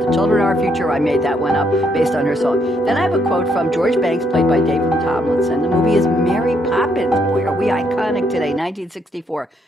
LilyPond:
<<
  \new Staff \with { instrumentName = "Felt piano" } { \time 3/4 \key e \minor \tempo 4 = 127 << { r2. | g''8 r2 r8 | r2. | r4 r16 g''8 r4 r16 |
r2. | g''8 r2 r8 | } \\ { <b' fis''>16 b'16 g'16 fis''16 b'16 g''16 b'16 a'16 b'16 g'16 fis'16 b'16 | r16 b'16 g'16 g''16 b'16 g''16 b'16 a'16 b'16 g'16 fis'16 b'16 | g''16 b'16 g'16 g''16 b'16 g''16 b'16 a'16 b'16 g'16 fis'16 b'16 | fis''16 b'16 g'16 fis''16 b'8 b'16 a'16 b'16 g'16 fis'16 b'16 |
fis''16 b'16 g'16 fis''16 b'16 g''16 b'16 a'16 b'16 g'16 fis'16 b'16 | r16 b'16 g'16 g''16 b'16 g''16 b'16 a'16 b'16 g'16 fis'16 b'16 | } >> }
  \new Staff \with { instrumentName = "Felt piano" } { \time 3/4 \key e \minor e,8 b8 b8 r8 b8 r8 | g,4 b8 r8 b8 r8 | g,8 b8 b8 r8 b8 r8 | e,4 b8 r8 b8 r8 |
e,8 b8 b8 r8 b8 r8 | g,4 b8 r8 b8 r8 | }
>>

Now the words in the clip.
the children are our future. I made that one up based on her song. Then I have a quote from George Banks, played by David Tomlinson. The movie is Mary Poppins. Boy, are we iconic today. 1964.